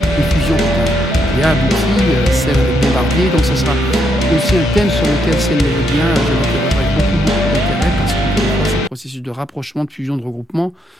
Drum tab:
RD |x-x-x-x-x-x-x-x-|x-x-x-x-x-x-x-x-|x-x-x-x-x-x-x-x-|x-x-x-x-x-x-x-x-|
SD |---oo-------o---|----o-------o---|---oo-------o---|----o-------o---|
BD |o-o-----o-------|o-o-----o-------|o-o-----o-------|o-o-----o-------|